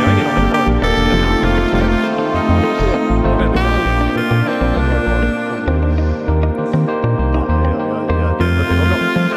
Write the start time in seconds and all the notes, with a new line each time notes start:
Already playing: G2 D3 A#3 D4 G4
0.06 G2
0.21 A#3 D4 G4
0.37 G1 C4
0.52 A#3 D4 G4
0.67 A#1
0.82 D#1 A#3 D4 G4 A4
0.97 E1
1.12 F1 D#3 F3 A3 C4 D#4 F4 C5
1.42 F1 A3 C4 D#4 F4 C5, muted clean electric guitar stroke
1.58 A3
1.73 F1 G3 A3 C4 D#4 F4 C5
1.81 G4
1.88 F4, muted clean electric guitar stroke
2.03 A3 C4 D#4 F4 C5
2.18 C4
2.33 F2 A3 C4 D#4 F4 C5, muted clean electric guitar stroke
2.49 F2
2.63 A3 C4 D#4 F4 C5
2.79 F1 C4
2.94 A3 C4 D#4 F4 C5
3.10 A1
3.24 G#1 A3 C4 D#4 F4 C5, muted clean electric guitar stroke
3.40 A1 A3
3.54 A#1 A#2 A#3 D4 F4 G4 D5
3.85 A#1 A#3 D4 F4 D5, muted clean electric guitar stroke
4.01 D4
4.15 A#2 A#3 D4 F4 D5
4.30 A#2 A#3
4.45 A#3 C4 D4 F4 D5, muted clean electric guitar stroke
4.61 A#1 C4
4.75 C2 A#3 D4 F4 D5
4.92 D4
5.06 A#1 A#3 D4 F4 D5, muted clean electric guitar stroke
5.23 A#3
5.36 A#3 D4 F4 D5, muted clean electric guitar stroke
5.67 D#2 D#3 A#3 C4 D#4 F#4 C5
5.74 G4
5.83 D4
5.98 D#4
6.27 D#2 A#3 D#4 G4 A#4, muted clean electric guitar stroke
6.43 D#4
6.57 D#3 A#3 D#4 G4 C5
6.73 D#3 C4
6.87 A#3 D#4 G4 C5, muted clean electric guitar stroke
7.03 A#2 D4
7.18 C2 A#3 D#4 G4 C5
7.34 D#4
7.48 D#2 A#3 D#4 G4 C5 D#5, muted clean electric guitar stroke
7.65 C4
7.78 A#3 D#4 G4 C5 G5
7.94 G5
8.08 E2 A#3 D#4 G4 C5 A#5
8.39 F2 F3 A3 C4 F4 C5
8.69 F2 A3 C4 F4 C5, muted clean electric guitar stroke
8.86 A3
9.00 F3 A3 C4 F4 C5
9.16 F3 G3
9.30 A3 C4 D4 F4 C5, muted clean electric guitar stroke